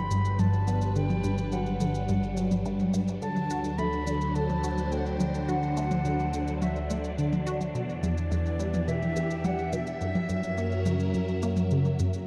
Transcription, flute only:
0.00 0.41 B5 loud
0.39 0.96 A5 loud
0.96 1.54 G5 loud
1.53 2.94 F#5 medium
3.22 3.80 A5 loud
3.78 4.36 B5 loud
4.35 4.93 A5 loud
4.92 5.00 G5 medium
4.99 5.07 F#5 medium
5.06 5.50 G5 loud
5.48 6.61 F#5 loud
6.62 7.15 E5 medium
7.75 8.90 D5 loud
8.88 9.46 E5 loud
9.45 9.74 F#5 loud
9.73 11.71 E5 loud

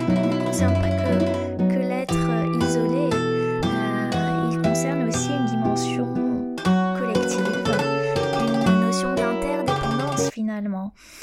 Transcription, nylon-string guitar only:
0.00 0.55 B2 medium
0.07 0.88 F#3 soft
0.07 0.89 B3 soft
0.07 0.89 D#4 medium
0.58 1.57 F#2 medium
1.08 1.58 F#3 soft
1.08 1.58 B3 soft
1.08 1.58 D#4 soft
1.59 2.00 F#3 soft
1.59 2.00 B3 soft
1.59 2.00 D#4 medium
2.10 3.09 E3 medium
2.61 3.42 B3 soft
2.61 3.42 E4 soft
2.61 3.42 G4 medium
3.12 4.10 B2 medium
3.62 4.44 G3 soft
3.62 4.43 B3 soft
3.62 4.43 E4 soft
4.14 5.11 E3 medium
4.64 5.45 B3 soft
4.64 5.45 E4 soft
4.64 5.45 G4 medium
5.14 6.12 B2 medium
5.64 6.14 B3 soft
5.64 6.15 E4 soft
5.64 6.15 G4 medium
6.15 6.55 B3 soft
6.15 6.56 E4 soft
6.15 6.56 G4 soft
6.66 7.63 F#3 medium
7.15 7.96 A#3 medium
7.15 7.96 C#4 soft
7.15 7.96 F#4 soft
7.66 8.63 C#3 medium
8.15 8.96 C#4 soft
8.15 8.96 F#4 soft
8.15 8.96 A#4 soft
8.66 9.63 F#3 medium
9.16 9.97 C#4 soft
9.16 9.97 F#4 soft
9.16 9.97 A#4 medium
9.67 10.30 C#3 medium
10.17 10.30 C#4 soft
10.17 10.30 F#4 soft
10.17 10.30 A#4 medium

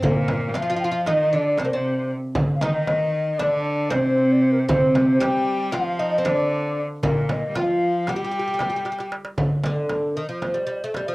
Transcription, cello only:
0.03 0.50 A#2 medium
0.49 0.57 G3 medium
0.55 1.09 F3 medium
1.07 1.35 D#3 medium
1.33 1.59 D3 medium
1.58 1.72 C3 medium
1.73 2.14 C3 medium
2.62 3.32 D#3 medium
3.32 3.41 D#3 medium
3.40 3.92 D3 medium
3.91 4.69 C3 medium
4.70 5.22 C3 medium
5.21 5.75 G3 medium
5.73 6.27 F3 medium
6.26 6.84 D3 medium
7.04 7.46 A#2 medium
7.49 7.57 G3 medium
7.56 8.11 F3 medium
8.09 9.13 G3 medium

